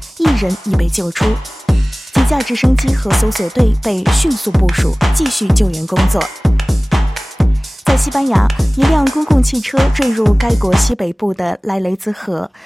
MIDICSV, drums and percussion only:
0, 0, Header, 1, 2, 480
1, 0, Start_track
1, 0, Tempo, 476190
1, 1700, Time_signature, 4, 2, 24, 8
1, 11004, End_track
2, 0, Start_track
2, 0, Title_t, "Drums"
2, 21, Note_on_c, 9, 46, 91
2, 22, Note_on_c, 9, 82, 74
2, 122, Note_off_c, 9, 46, 0
2, 123, Note_off_c, 9, 82, 0
2, 168, Note_on_c, 9, 42, 65
2, 169, Note_on_c, 9, 82, 33
2, 261, Note_off_c, 9, 42, 0
2, 261, Note_on_c, 9, 36, 96
2, 261, Note_on_c, 9, 42, 50
2, 262, Note_off_c, 9, 82, 0
2, 262, Note_on_c, 9, 82, 43
2, 264, Note_on_c, 9, 39, 109
2, 362, Note_off_c, 9, 36, 0
2, 362, Note_off_c, 9, 42, 0
2, 363, Note_off_c, 9, 82, 0
2, 364, Note_off_c, 9, 39, 0
2, 409, Note_on_c, 9, 82, 29
2, 501, Note_on_c, 9, 46, 95
2, 502, Note_off_c, 9, 82, 0
2, 502, Note_on_c, 9, 82, 77
2, 602, Note_off_c, 9, 46, 0
2, 602, Note_off_c, 9, 82, 0
2, 647, Note_on_c, 9, 42, 63
2, 648, Note_on_c, 9, 82, 34
2, 741, Note_off_c, 9, 42, 0
2, 741, Note_off_c, 9, 82, 0
2, 741, Note_on_c, 9, 36, 110
2, 741, Note_on_c, 9, 42, 52
2, 741, Note_on_c, 9, 82, 45
2, 841, Note_off_c, 9, 42, 0
2, 842, Note_off_c, 9, 36, 0
2, 842, Note_off_c, 9, 82, 0
2, 889, Note_on_c, 9, 82, 30
2, 981, Note_off_c, 9, 82, 0
2, 981, Note_on_c, 9, 46, 90
2, 981, Note_on_c, 9, 82, 75
2, 1081, Note_off_c, 9, 46, 0
2, 1082, Note_off_c, 9, 82, 0
2, 1127, Note_on_c, 9, 42, 62
2, 1128, Note_on_c, 9, 82, 32
2, 1221, Note_off_c, 9, 42, 0
2, 1221, Note_off_c, 9, 82, 0
2, 1221, Note_on_c, 9, 36, 93
2, 1221, Note_on_c, 9, 42, 51
2, 1221, Note_on_c, 9, 82, 44
2, 1223, Note_on_c, 9, 39, 111
2, 1321, Note_off_c, 9, 42, 0
2, 1322, Note_off_c, 9, 36, 0
2, 1322, Note_off_c, 9, 82, 0
2, 1324, Note_off_c, 9, 39, 0
2, 1369, Note_on_c, 9, 82, 29
2, 1461, Note_on_c, 9, 46, 91
2, 1462, Note_off_c, 9, 82, 0
2, 1462, Note_on_c, 9, 82, 73
2, 1562, Note_off_c, 9, 46, 0
2, 1563, Note_off_c, 9, 82, 0
2, 1608, Note_on_c, 9, 42, 64
2, 1609, Note_on_c, 9, 82, 32
2, 1701, Note_off_c, 9, 42, 0
2, 1701, Note_on_c, 9, 36, 122
2, 1701, Note_on_c, 9, 42, 57
2, 1701, Note_on_c, 9, 49, 101
2, 1702, Note_off_c, 9, 82, 0
2, 1702, Note_on_c, 9, 82, 46
2, 1802, Note_off_c, 9, 36, 0
2, 1802, Note_off_c, 9, 42, 0
2, 1802, Note_off_c, 9, 49, 0
2, 1803, Note_off_c, 9, 82, 0
2, 1849, Note_on_c, 9, 82, 22
2, 1941, Note_on_c, 9, 46, 104
2, 1942, Note_off_c, 9, 82, 0
2, 1942, Note_on_c, 9, 82, 76
2, 2042, Note_off_c, 9, 46, 0
2, 2043, Note_off_c, 9, 82, 0
2, 2088, Note_on_c, 9, 42, 67
2, 2089, Note_on_c, 9, 82, 34
2, 2181, Note_off_c, 9, 42, 0
2, 2181, Note_on_c, 9, 36, 121
2, 2181, Note_on_c, 9, 42, 55
2, 2182, Note_off_c, 9, 82, 0
2, 2182, Note_on_c, 9, 82, 45
2, 2183, Note_on_c, 9, 39, 123
2, 2281, Note_off_c, 9, 42, 0
2, 2282, Note_off_c, 9, 36, 0
2, 2282, Note_off_c, 9, 82, 0
2, 2284, Note_off_c, 9, 39, 0
2, 2329, Note_on_c, 9, 82, 22
2, 2421, Note_on_c, 9, 26, 79
2, 2421, Note_on_c, 9, 46, 103
2, 2422, Note_off_c, 9, 82, 0
2, 2422, Note_on_c, 9, 82, 76
2, 2522, Note_off_c, 9, 26, 0
2, 2522, Note_off_c, 9, 46, 0
2, 2523, Note_off_c, 9, 82, 0
2, 2568, Note_on_c, 9, 42, 68
2, 2568, Note_on_c, 9, 82, 34
2, 2661, Note_off_c, 9, 42, 0
2, 2661, Note_on_c, 9, 36, 124
2, 2661, Note_on_c, 9, 42, 59
2, 2662, Note_off_c, 9, 82, 0
2, 2662, Note_on_c, 9, 82, 47
2, 2762, Note_off_c, 9, 36, 0
2, 2762, Note_off_c, 9, 42, 0
2, 2763, Note_off_c, 9, 82, 0
2, 2808, Note_on_c, 9, 26, 63
2, 2809, Note_on_c, 9, 82, 22
2, 2901, Note_on_c, 9, 36, 63
2, 2901, Note_on_c, 9, 46, 105
2, 2902, Note_off_c, 9, 82, 0
2, 2902, Note_on_c, 9, 82, 79
2, 2909, Note_off_c, 9, 26, 0
2, 3002, Note_off_c, 9, 36, 0
2, 3002, Note_off_c, 9, 46, 0
2, 3003, Note_off_c, 9, 82, 0
2, 3048, Note_on_c, 9, 42, 68
2, 3048, Note_on_c, 9, 82, 34
2, 3141, Note_off_c, 9, 42, 0
2, 3141, Note_on_c, 9, 36, 117
2, 3141, Note_on_c, 9, 42, 55
2, 3142, Note_off_c, 9, 82, 0
2, 3142, Note_on_c, 9, 82, 46
2, 3143, Note_on_c, 9, 39, 124
2, 3242, Note_off_c, 9, 36, 0
2, 3242, Note_off_c, 9, 42, 0
2, 3243, Note_off_c, 9, 82, 0
2, 3244, Note_off_c, 9, 39, 0
2, 3289, Note_on_c, 9, 82, 23
2, 3381, Note_on_c, 9, 26, 79
2, 3381, Note_on_c, 9, 46, 105
2, 3382, Note_off_c, 9, 82, 0
2, 3382, Note_on_c, 9, 82, 77
2, 3482, Note_off_c, 9, 26, 0
2, 3482, Note_off_c, 9, 46, 0
2, 3483, Note_off_c, 9, 82, 0
2, 3527, Note_on_c, 9, 42, 69
2, 3528, Note_on_c, 9, 82, 34
2, 3620, Note_off_c, 9, 42, 0
2, 3620, Note_on_c, 9, 42, 53
2, 3621, Note_off_c, 9, 82, 0
2, 3621, Note_on_c, 9, 36, 125
2, 3621, Note_on_c, 9, 82, 44
2, 3721, Note_off_c, 9, 42, 0
2, 3722, Note_off_c, 9, 36, 0
2, 3722, Note_off_c, 9, 82, 0
2, 3768, Note_on_c, 9, 82, 22
2, 3861, Note_on_c, 9, 46, 110
2, 3862, Note_off_c, 9, 82, 0
2, 3862, Note_on_c, 9, 82, 74
2, 3961, Note_off_c, 9, 46, 0
2, 3962, Note_off_c, 9, 82, 0
2, 4008, Note_on_c, 9, 42, 68
2, 4009, Note_on_c, 9, 82, 33
2, 4101, Note_off_c, 9, 42, 0
2, 4101, Note_on_c, 9, 36, 123
2, 4101, Note_on_c, 9, 42, 55
2, 4102, Note_off_c, 9, 82, 0
2, 4102, Note_on_c, 9, 82, 44
2, 4103, Note_on_c, 9, 39, 124
2, 4202, Note_off_c, 9, 36, 0
2, 4202, Note_off_c, 9, 42, 0
2, 4203, Note_off_c, 9, 82, 0
2, 4204, Note_off_c, 9, 39, 0
2, 4249, Note_on_c, 9, 82, 21
2, 4341, Note_on_c, 9, 46, 106
2, 4342, Note_off_c, 9, 82, 0
2, 4342, Note_on_c, 9, 82, 77
2, 4442, Note_off_c, 9, 46, 0
2, 4443, Note_off_c, 9, 82, 0
2, 4488, Note_on_c, 9, 42, 69
2, 4489, Note_on_c, 9, 82, 33
2, 4581, Note_off_c, 9, 42, 0
2, 4581, Note_on_c, 9, 36, 127
2, 4581, Note_on_c, 9, 42, 55
2, 4582, Note_off_c, 9, 82, 0
2, 4582, Note_on_c, 9, 82, 45
2, 4682, Note_off_c, 9, 36, 0
2, 4682, Note_off_c, 9, 42, 0
2, 4683, Note_off_c, 9, 82, 0
2, 4728, Note_on_c, 9, 26, 63
2, 4729, Note_on_c, 9, 82, 22
2, 4821, Note_on_c, 9, 36, 65
2, 4821, Note_on_c, 9, 46, 109
2, 4822, Note_off_c, 9, 82, 0
2, 4822, Note_on_c, 9, 82, 75
2, 4829, Note_off_c, 9, 26, 0
2, 4922, Note_off_c, 9, 36, 0
2, 4922, Note_off_c, 9, 46, 0
2, 4923, Note_off_c, 9, 82, 0
2, 4968, Note_on_c, 9, 42, 64
2, 4969, Note_on_c, 9, 82, 33
2, 5061, Note_on_c, 9, 36, 125
2, 5062, Note_off_c, 9, 42, 0
2, 5062, Note_on_c, 9, 42, 53
2, 5063, Note_off_c, 9, 82, 0
2, 5063, Note_on_c, 9, 82, 45
2, 5064, Note_on_c, 9, 39, 126
2, 5162, Note_off_c, 9, 36, 0
2, 5162, Note_off_c, 9, 42, 0
2, 5163, Note_off_c, 9, 82, 0
2, 5165, Note_off_c, 9, 39, 0
2, 5209, Note_on_c, 9, 82, 22
2, 5301, Note_on_c, 9, 26, 78
2, 5301, Note_on_c, 9, 46, 109
2, 5302, Note_off_c, 9, 82, 0
2, 5302, Note_on_c, 9, 82, 73
2, 5402, Note_off_c, 9, 26, 0
2, 5402, Note_off_c, 9, 46, 0
2, 5403, Note_off_c, 9, 82, 0
2, 5448, Note_on_c, 9, 42, 67
2, 5449, Note_on_c, 9, 82, 33
2, 5541, Note_off_c, 9, 42, 0
2, 5541, Note_on_c, 9, 36, 127
2, 5541, Note_on_c, 9, 42, 53
2, 5542, Note_off_c, 9, 82, 0
2, 5542, Note_on_c, 9, 82, 43
2, 5642, Note_off_c, 9, 36, 0
2, 5642, Note_off_c, 9, 42, 0
2, 5643, Note_off_c, 9, 82, 0
2, 5689, Note_on_c, 9, 82, 21
2, 5781, Note_on_c, 9, 46, 114
2, 5782, Note_off_c, 9, 82, 0
2, 5782, Note_on_c, 9, 82, 76
2, 5882, Note_off_c, 9, 46, 0
2, 5883, Note_off_c, 9, 82, 0
2, 5928, Note_on_c, 9, 42, 65
2, 5929, Note_on_c, 9, 82, 31
2, 6021, Note_off_c, 9, 42, 0
2, 6021, Note_on_c, 9, 36, 126
2, 6021, Note_on_c, 9, 42, 53
2, 6022, Note_off_c, 9, 82, 0
2, 6022, Note_on_c, 9, 82, 43
2, 6024, Note_on_c, 9, 39, 127
2, 6122, Note_off_c, 9, 36, 0
2, 6122, Note_off_c, 9, 42, 0
2, 6123, Note_off_c, 9, 82, 0
2, 6124, Note_off_c, 9, 39, 0
2, 6169, Note_on_c, 9, 82, 21
2, 6261, Note_on_c, 9, 26, 85
2, 6261, Note_on_c, 9, 46, 109
2, 6262, Note_off_c, 9, 82, 0
2, 6262, Note_on_c, 9, 82, 73
2, 6362, Note_off_c, 9, 26, 0
2, 6362, Note_off_c, 9, 46, 0
2, 6363, Note_off_c, 9, 82, 0
2, 6408, Note_on_c, 9, 42, 66
2, 6409, Note_on_c, 9, 82, 33
2, 6501, Note_off_c, 9, 42, 0
2, 6501, Note_on_c, 9, 36, 127
2, 6501, Note_on_c, 9, 42, 53
2, 6502, Note_off_c, 9, 82, 0
2, 6502, Note_on_c, 9, 82, 45
2, 6602, Note_off_c, 9, 36, 0
2, 6602, Note_off_c, 9, 42, 0
2, 6603, Note_off_c, 9, 82, 0
2, 6648, Note_on_c, 9, 26, 65
2, 6649, Note_on_c, 9, 82, 21
2, 6741, Note_on_c, 9, 36, 67
2, 6741, Note_on_c, 9, 46, 109
2, 6742, Note_off_c, 9, 82, 0
2, 6742, Note_on_c, 9, 82, 76
2, 6749, Note_off_c, 9, 26, 0
2, 6842, Note_off_c, 9, 36, 0
2, 6842, Note_off_c, 9, 46, 0
2, 6843, Note_off_c, 9, 82, 0
2, 6888, Note_on_c, 9, 42, 66
2, 6889, Note_on_c, 9, 82, 32
2, 6981, Note_on_c, 9, 36, 124
2, 6982, Note_off_c, 9, 42, 0
2, 6982, Note_off_c, 9, 82, 0
2, 6982, Note_on_c, 9, 42, 51
2, 6982, Note_on_c, 9, 82, 43
2, 6984, Note_on_c, 9, 39, 119
2, 7082, Note_off_c, 9, 36, 0
2, 7082, Note_off_c, 9, 42, 0
2, 7083, Note_off_c, 9, 82, 0
2, 7085, Note_off_c, 9, 39, 0
2, 7129, Note_on_c, 9, 82, 22
2, 7221, Note_on_c, 9, 26, 80
2, 7221, Note_on_c, 9, 46, 107
2, 7222, Note_off_c, 9, 82, 0
2, 7222, Note_on_c, 9, 82, 73
2, 7322, Note_off_c, 9, 26, 0
2, 7322, Note_off_c, 9, 46, 0
2, 7323, Note_off_c, 9, 82, 0
2, 7368, Note_on_c, 9, 42, 64
2, 7369, Note_on_c, 9, 82, 32
2, 7461, Note_off_c, 9, 42, 0
2, 7461, Note_on_c, 9, 36, 127
2, 7461, Note_on_c, 9, 42, 51
2, 7462, Note_off_c, 9, 82, 0
2, 7462, Note_on_c, 9, 82, 44
2, 7562, Note_off_c, 9, 36, 0
2, 7562, Note_off_c, 9, 42, 0
2, 7563, Note_off_c, 9, 82, 0
2, 7609, Note_on_c, 9, 82, 21
2, 7701, Note_off_c, 9, 82, 0
2, 7701, Note_on_c, 9, 46, 110
2, 7701, Note_on_c, 9, 82, 74
2, 7801, Note_off_c, 9, 46, 0
2, 7802, Note_off_c, 9, 82, 0
2, 7848, Note_on_c, 9, 42, 64
2, 7849, Note_on_c, 9, 82, 33
2, 7941, Note_off_c, 9, 42, 0
2, 7941, Note_on_c, 9, 36, 124
2, 7941, Note_on_c, 9, 42, 50
2, 7942, Note_off_c, 9, 82, 0
2, 7942, Note_on_c, 9, 82, 45
2, 7943, Note_on_c, 9, 39, 116
2, 8042, Note_off_c, 9, 36, 0
2, 8042, Note_off_c, 9, 42, 0
2, 8042, Note_off_c, 9, 82, 0
2, 8044, Note_off_c, 9, 39, 0
2, 8088, Note_on_c, 9, 82, 21
2, 8181, Note_on_c, 9, 46, 109
2, 8182, Note_off_c, 9, 82, 0
2, 8182, Note_on_c, 9, 82, 76
2, 8282, Note_off_c, 9, 46, 0
2, 8283, Note_off_c, 9, 82, 0
2, 8328, Note_on_c, 9, 42, 64
2, 8328, Note_on_c, 9, 82, 33
2, 8421, Note_off_c, 9, 42, 0
2, 8421, Note_off_c, 9, 82, 0
2, 8421, Note_on_c, 9, 36, 127
2, 8421, Note_on_c, 9, 42, 51
2, 8421, Note_on_c, 9, 82, 46
2, 8521, Note_off_c, 9, 42, 0
2, 8522, Note_off_c, 9, 36, 0
2, 8522, Note_off_c, 9, 82, 0
2, 8568, Note_on_c, 9, 26, 67
2, 8569, Note_on_c, 9, 82, 22
2, 8661, Note_off_c, 9, 82, 0
2, 8661, Note_on_c, 9, 36, 66
2, 8661, Note_on_c, 9, 46, 108
2, 8661, Note_on_c, 9, 82, 76
2, 8669, Note_off_c, 9, 26, 0
2, 8761, Note_off_c, 9, 46, 0
2, 8762, Note_off_c, 9, 36, 0
2, 8762, Note_off_c, 9, 82, 0
2, 8807, Note_on_c, 9, 42, 63
2, 8808, Note_on_c, 9, 82, 32
2, 8900, Note_off_c, 9, 42, 0
2, 8900, Note_on_c, 9, 42, 51
2, 8901, Note_off_c, 9, 82, 0
2, 8901, Note_on_c, 9, 36, 118
2, 8901, Note_on_c, 9, 82, 44
2, 8903, Note_on_c, 9, 39, 118
2, 9001, Note_off_c, 9, 42, 0
2, 9002, Note_off_c, 9, 36, 0
2, 9002, Note_off_c, 9, 82, 0
2, 9004, Note_off_c, 9, 39, 0
2, 9048, Note_on_c, 9, 82, 22
2, 9140, Note_on_c, 9, 26, 85
2, 9140, Note_on_c, 9, 46, 111
2, 9141, Note_off_c, 9, 82, 0
2, 9141, Note_on_c, 9, 82, 75
2, 9241, Note_off_c, 9, 26, 0
2, 9241, Note_off_c, 9, 46, 0
2, 9242, Note_off_c, 9, 82, 0
2, 9287, Note_on_c, 9, 42, 63
2, 9288, Note_on_c, 9, 82, 33
2, 9381, Note_off_c, 9, 42, 0
2, 9381, Note_off_c, 9, 82, 0
2, 9381, Note_on_c, 9, 36, 124
2, 9381, Note_on_c, 9, 42, 52
2, 9381, Note_on_c, 9, 82, 45
2, 9481, Note_off_c, 9, 42, 0
2, 9482, Note_off_c, 9, 36, 0
2, 9482, Note_off_c, 9, 82, 0
2, 9528, Note_on_c, 9, 82, 23
2, 9621, Note_on_c, 9, 46, 109
2, 9622, Note_off_c, 9, 82, 0
2, 9622, Note_on_c, 9, 82, 81
2, 9721, Note_off_c, 9, 46, 0
2, 9722, Note_off_c, 9, 82, 0
2, 9768, Note_on_c, 9, 42, 62
2, 9769, Note_on_c, 9, 82, 34
2, 9861, Note_off_c, 9, 42, 0
2, 9861, Note_on_c, 9, 36, 121
2, 9861, Note_on_c, 9, 42, 51
2, 9862, Note_off_c, 9, 82, 0
2, 9862, Note_on_c, 9, 82, 47
2, 9864, Note_on_c, 9, 39, 115
2, 9962, Note_off_c, 9, 36, 0
2, 9962, Note_off_c, 9, 42, 0
2, 9963, Note_off_c, 9, 82, 0
2, 9965, Note_off_c, 9, 39, 0
2, 10009, Note_on_c, 9, 82, 22
2, 10102, Note_off_c, 9, 82, 0
2, 10102, Note_on_c, 9, 26, 88
2, 10102, Note_on_c, 9, 46, 104
2, 10102, Note_on_c, 9, 82, 79
2, 10202, Note_off_c, 9, 26, 0
2, 10202, Note_off_c, 9, 46, 0
2, 10203, Note_off_c, 9, 82, 0
2, 10248, Note_on_c, 9, 42, 65
2, 10249, Note_on_c, 9, 82, 34
2, 10341, Note_off_c, 9, 42, 0
2, 10341, Note_on_c, 9, 36, 125
2, 10341, Note_on_c, 9, 42, 52
2, 10342, Note_off_c, 9, 82, 0
2, 10342, Note_on_c, 9, 82, 47
2, 10442, Note_off_c, 9, 36, 0
2, 10442, Note_off_c, 9, 42, 0
2, 10443, Note_off_c, 9, 82, 0
2, 10489, Note_on_c, 9, 26, 70
2, 10490, Note_on_c, 9, 82, 23
2, 10581, Note_on_c, 9, 36, 63
2, 10582, Note_on_c, 9, 46, 106
2, 10583, Note_off_c, 9, 82, 0
2, 10583, Note_on_c, 9, 82, 78
2, 10590, Note_off_c, 9, 26, 0
2, 10682, Note_off_c, 9, 36, 0
2, 10683, Note_off_c, 9, 46, 0
2, 10683, Note_off_c, 9, 82, 0
2, 10729, Note_on_c, 9, 42, 61
2, 10730, Note_on_c, 9, 82, 32
2, 10821, Note_on_c, 9, 36, 118
2, 10822, Note_off_c, 9, 42, 0
2, 10822, Note_on_c, 9, 42, 52
2, 10823, Note_off_c, 9, 82, 0
2, 10823, Note_on_c, 9, 82, 46
2, 10824, Note_on_c, 9, 39, 114
2, 10922, Note_off_c, 9, 36, 0
2, 10922, Note_off_c, 9, 42, 0
2, 10923, Note_off_c, 9, 82, 0
2, 10925, Note_off_c, 9, 39, 0
2, 10969, Note_on_c, 9, 82, 23
2, 11004, Note_off_c, 9, 82, 0
2, 11004, End_track
0, 0, End_of_file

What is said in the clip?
一人已被救出。几架直升机和搜索队被迅速部署，继续救援工作。在西班牙，一辆公共汽车坠入该国西北部的莱雷兹河，